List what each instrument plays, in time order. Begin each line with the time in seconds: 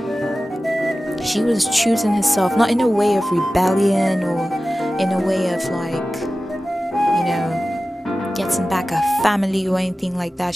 Already playing: upright piano C3 A#3 D4 D#4 G4
0.06 flute D5
0.21 upright piano C3 A#3 D4 D#4 G4
0.36 flute D#5
0.50 upright piano D#3 B3 C#4 F#4 G4, flute F#5
0.63 flute E5
0.78 upright piano D#3 B3 C#4 F#4 G4
0.91 flute D#5
1.06 upright piano D#3 B3 C#4 F#4 G4
1.21 flute F#5
1.35 upright piano D#3 B3 C#4 F#4 G4, flute D#5
1.64 upright piano G#2 A#3 C4 D#4 G4, flute G5
1.78 flute F5
1.93 upright piano G#2 A#3 C4 D#4 G4
2.06 flute G#5
2.21 upright piano G#2 A#3 C4 D#4 G4, flute G#5
2.36 flute G5
2.50 upright piano G#2 A#3 C4 D#4 A#4
2.78 upright piano F2 G#3 C4 D#4 G4, flute A#5
2.93 flute G#5
3.07 upright piano F2 G#3 C4 D#4 G4
3.22 flute C6
3.36 upright piano A#2 G#3 C4 D4 F4 G4, flute C6
3.64 upright piano A#2 G#3 C4 D4 F4 G4
3.93 upright piano D#3 A#3 C4 F4 G4, flute F5
4.07 flute D#5
4.21 upright piano D#3 A#3 C4 F4 G4
4.35 flute G5
4.50 upright piano D#3 A#3 C4 F4 G4, flute G5
4.64 flute F5
4.79 upright piano D#3 A#3 C4 F4 A#4
4.92 flute G5
5.07 upright piano A#3 C#4 F4 G4
5.20 flute D#5
5.35 upright piano A#3 C#4 F4 G4
5.49 flute E5
5.64 upright piano C3 G#3 A#3 E4 G4
5.92 upright piano C3 G#3 A#3 E4 G4
6.20 upright piano F2 G#3 C4 D#4 G4
6.49 flute D#5
6.64 flute F5
6.91 upright piano F2 G#3 C4 D#4 G4, flute G#5
7.06 upright piano F2 G#3 C4 D#4 G4
7.21 flute G5
7.27 upright piano F2 G#3 C4 D#4 G4
7.35 upright piano G2 A3 B3 D4 F4
7.49 flute F5
8.05 upright piano G2 A3 B3 D4 F4
8.19 upright piano G2 A3 B3 D4 F4
8.41 upright piano G2 A3 B3 D4 F4
8.48 upright piano F#2 G#3 A#3 C#4 F4
8.77 flute F#5
8.91 flute G#5
9.19 upright piano F#2 G#3 A#3 C#4 F4, flute A#5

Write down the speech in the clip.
She was choosing herself not in a way of rebellion or in a way of like, you know, getting back her family or anything like that.